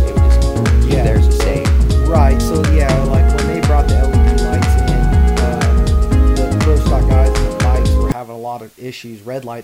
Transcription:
Already playing: synth keys C#4 F4 G#4, analog synth lead C#5
0.06 kalimba G#4, shaker
0.16 analog synth bass A#1, kalimba A#3, synth keys C#4 F4 G#4, analog synth lead C#5, kick, muted conga, low conga, shaker
0.31 clap, shaker
0.41 kalimba F4, open hi-hat, muted conga, low conga, shaker
0.56 analog synth bass A#2, high bongo, low bongo, shaker
0.66 kalimba A#4, kick, clap, muted conga, shaker
0.81 shaker
0.91 analog synth bass A#1, kalimba F4, open hi-hat, mid tom, low bongo, high conga, low conga, shaker
1.05 muted conga, high conga, shaker
1.16 kalimba G#3, synth keys C#4 F4 G#4, kick, high conga, shaker
1.30 kalimba G#4, muted conga, shaker
1.40 analog synth bass G#1, synth keys C#4 F4 C#5, kalimba C#4, clap, open hi-hat, high bongo, shaker
1.55 muted conga, high conga, shaker
1.65 kalimba A#3, kick, clap, shaker
1.80 analog synth bass A#1, mid tom, shaker
1.89 kalimba G#4, analog synth lead D#5, kick, open hi-hat, high bongo, muted conga, shaker
2.05 kalimba F3, shaker
2.15 analog synth bass F#1, synth keys A#3 F4 G#4, kalimba A#3, kick, muted conga, low conga, shaker
2.30 shaker
2.40 kalimba F4, open hi-hat, muted conga, shaker
2.54 analog synth bass F#2, low bongo, shaker
2.64 analog synth lead C#5, kick, clap, muted conga, shaker
2.80 shaker
2.89 analog synth bass F#1, kalimba F4, clap, open hi-hat, mid tom, low bongo, high conga, low conga, shaker
3.03 muted conga, high conga, shaker
3.14 kalimba G#3, synth keys A#3 F4 G#4, analog synth lead F5, kick, low bongo, shaker
3.28 kalimba G#4, high bongo, muted conga, shaker
3.39 analog synth bass C#2, analog synth lead F5, clap, open hi-hat, high conga, shaker
3.53 kalimba F3, muted conga, shaker
3.63 analog synth lead F#5, kick, clap, high conga, shaker
3.78 analog synth bass F#1, kalimba A#4, high bongo, shaker
3.88 analog synth lead F#5, kick, open hi-hat, low bongo, muted conga, shaker
4.03 kalimba G#4, shaker
4.13 analog synth bass F#1, synth keys F3 A#3 G#4, kalimba A#3, kick, muted conga, low conga, shaker
4.28 clap, shaker
4.38 kalimba F4, open hi-hat, muted conga, shaker
4.52 analog synth bass F#2, high bongo, low bongo, shaker
4.62 kalimba A#4, kick, clap, muted conga, shaker
4.78 shaker
4.87 analog synth bass F#1, kalimba F4, open hi-hat, mid tom, low bongo, high conga, low conga, shaker
5.01 muted conga, high conga, shaker
5.12 synth keys F3 A#3 G#4, kalimba G#3, kick, high conga, shaker
5.26 kalimba G#4, muted conga, shaker
5.37 analog synth bass C#2, clap, open hi-hat, high bongo, shaker
5.51 kalimba F3, muted conga, high conga, shaker
5.62 analog synth lead D#5, kick, clap, shaker
5.76 analog synth bass F#1, kalimba A#4, mid tom, shaker
5.86 kick, open hi-hat, high bongo, muted conga, shaker
6.01 kalimba G#4, shaker
6.11 analog synth bass G#1, kalimba A#3, synth keys C4 D#4 G#4, analog synth lead D#5, kick, muted conga, low conga, shaker
6.27 shaker
6.36 kalimba F4, analog synth lead F5, open hi-hat, muted conga, shaker
6.51 analog synth bass G#2, analog synth lead D#5, low bongo, shaker
6.61 kalimba A#4, kick, clap, muted conga, shaker
6.76 shaker
6.85 analog synth bass G#1, kalimba F4, analog synth lead C5, open hi-hat, mid tom, low bongo, high conga, low conga, shaker
7.00 muted conga, high conga, shaker
7.10 kalimba G#3, synth keys C4 D#4 G#4, analog synth lead C5, kick, low bongo, shaker
7.25 kalimba G#4, high bongo, muted conga, shaker
7.35 analog synth bass F1, clap, open hi-hat, high conga, shaker
7.49 kalimba F3, muted conga, shaker
7.60 kick, clap, high conga, shaker
7.75 analog synth bass G#1, kalimba A#4, high bongo, shaker
7.85 kick, open hi-hat, low bongo, muted conga, shaker
7.99 kalimba G#4, shaker

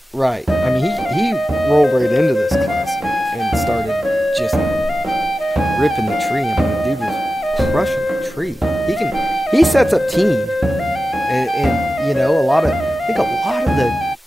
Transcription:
0.48 recorder D#5, frame drum
0.81 recorder F5
0.98 recorder G5, frame drum
1.05 recorder F5
1.13 recorder G5, frame drum
1.32 recorder D#5
1.49 recorder D#5, frame drum
1.84 recorder C5
2.00 recorder C5, frame drum
2.18 frame drum
2.34 recorder C5
2.51 recorder C#5, frame drum
2.68 recorder F5
2.86 recorder G5
3.02 recorder G#5, frame drum
3.19 frame drum
3.38 recorder G5
3.52 recorder F5, frame drum
3.70 frame drum
3.87 recorder D#5, frame drum
4.03 recorder C#5, frame drum
4.20 frame drum
4.36 recorder D#5, frame drum
4.53 recorder D#5, frame drum
4.89 recorder F5
5.05 recorder G5, frame drum
5.22 frame drum
5.40 recorder D#5
5.56 recorder G#5, frame drum
5.90 recorder G5
6.08 recorder F5, frame drum
6.24 frame drum
6.44 recorder G5
6.57 recorder D#5, frame drum
7.01 recorder G#5
7.08 recorder G5, frame drum
7.25 frame drum
7.43 recorder D#5
7.59 recorder C5, frame drum
7.77 frame drum
7.93 frame drum
8.09 frame drum
8.44 frame drum
8.62 recorder D#5, frame drum
8.97 recorder F5
9.12 recorder G5, frame drum
9.29 frame drum
9.47 recorder D#5
9.62 recorder D#5, frame drum
9.74 recorder D#5
9.79 recorder C#5
9.96 recorder C5
10.13 recorder C5, frame drum
10.29 frame drum
10.47 recorder C5
10.62 recorder C#5, frame drum
10.79 recorder F5
10.96 recorder G5
11.13 recorder G#5, frame drum
11.30 frame drum
11.46 recorder G5
11.64 recorder F5, frame drum
11.98 recorder D#5, frame drum
12.14 recorder C#5, frame drum
12.49 recorder D#5
12.65 recorder D#5, frame drum
12.73 recorder F5
12.80 recorder D#5
13.00 recorder F5
13.15 recorder G5, frame drum
13.33 frame drum
13.51 recorder D#5
13.67 recorder G#5, frame drum
14.01 recorder G5

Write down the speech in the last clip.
right. I mean, he he rolled right into this class and, and started just ripping the tree. I mean, the dude was crushing the tree. He can he sets up teen, and, and you know a lot of I think a lot of the